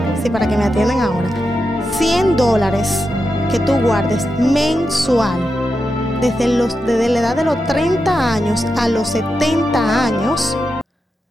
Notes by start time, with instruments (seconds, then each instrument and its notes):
Already playing: double bass section F2, felt piano F2 G#3 C4 F4
0.03 french horn section D3, viola section G#3, cello section D4, clarinet D4, violin section C5 F5
0.21 french horn section A#2, clarinet A#3, cello section A#3
0.39 double bass section D2, felt piano D2 A3 D4 F#4, viola section A3, clarinet C4, cello section C4, violin section D5 F#5, cor anglais F#5, flute A5
0.43 french horn section C3
0.75 viola section A3 B4, french horn section B4, violin section D5 F#5, flute B5
1.10 double bass section G1, cello section G2, felt piano G2, french horn section A#3, clarinet D4, violin section D4 F5, viola section A#4, cor anglais F5, flute A#5
1.34 felt piano G3 D4 F4
1.45 violin section E4
1.56 felt piano G3 D4 F4
1.77 felt piano G3 D4 F4, french horn section A3, violin section D4, viola section A4, flute A5
2.01 felt piano G3 D4 F4
2.11 violin section C4
2.22 felt piano G3 D4 F4
2.44 felt piano G3 D4 F4, french horn section G3, violin section A#3, clarinet D4, viola section G4, cor anglais F5, flute G5
2.67 felt piano G3 D4 F4
2.90 felt piano G3 D4 F4
3.09 timpani G2, felt piano G2, french horn section E3, clarinet B3, violin section B3, viola section E4, flute E5, cor anglais F5
3.34 felt piano B3 D4 G4
3.44 violin section C4
3.57 felt piano B3 D4 G4
3.76 felt piano B3 D4 G4, violin section D4
4.00 felt piano B3 D4 G4
4.08 violin section B3
4.22 felt piano B3 D4 G4
4.42 french horn section D3, clarinet B3, felt piano B3 D4 G4, viola section D4, flute D5, cor anglais F5
4.59 french horn section A3, viola section A4, flute A5
4.67 felt piano B3 D4 G4
4.77 french horn section D4, viola section D5, flute D6
4.87 felt piano B3 D4 G4
5.08 felt piano C2, double bass section C2, cello section C3, clarinet C4, violin section C4 E5, french horn section C4, viola section C5, cor anglais E5, flute C6
5.32 felt piano C4 E4 G4
5.41 violin section E4
5.52 felt piano C4 E4 G4
5.72 french horn section A3, felt piano C4 E4 G4, violin section D4, viola section A4
5.77 flute A5
5.96 felt piano C4 E4 G4
6.06 violin section C4
6.18 felt piano C4 E4 G4
6.39 french horn section G3, felt piano C4 E4 G4, clarinet C4, violin section E4, viola section G4, cor anglais E5, flute G5
6.62 felt piano C4 E4 G4
6.73 violin section D4
6.84 felt piano C4 E4 G4
7.04 double bass section G1, cello section G2, felt piano G2, french horn section E3, clarinet A#3, violin section C4 F5, viola section E4, flute E5, cor anglais F5
7.27 felt piano D4 F4 A#4
7.39 violin section D4
7.49 felt piano D4 F4 A#4
7.71 violin section A#3, felt piano D4 F4 A#4
7.93 felt piano D4 F4 A#4
8.05 violin section C4
8.16 felt piano D4 F4 A#4
8.38 clarinet A#3, french horn section A#3, felt piano D4 F4 A#4, violin section D4, viola section A#4, cor anglais F5, flute A#5
8.62 felt piano D4 F4 A#4
8.73 violin section F4
8.84 felt piano D4 F4 A#4
9.04 double bass section G1, cello section G2, felt piano G2, clarinet A#3, violin section D4 F5, french horn section D4, viola section D5, cor anglais F5, flute D6
9.20 violin section G5
9.28 felt piano D4 F4 A#4
9.38 violin section A#5
9.49 felt piano D4 F4 A#4
9.55 violin section D6
9.70 felt piano D4 F4 A#4, violin section A#5
9.86 french horn section E4, viola section E5, violin section G5, flute E6
9.93 felt piano D4 F4 A#4
10.02 french horn section C4, viola section C5, violin section F5, flute C6
10.16 felt piano D4 F4 A#4
10.20 french horn section D4, viola section D5, violin section G5, flute D6
10.37 violin section A#3 A#5, french horn section C4, felt piano D4 F4 A#4, viola section C5, flute C6
10.54 violin section D6
10.59 felt piano D4 F4 A#4
10.68 violin section C4 A#5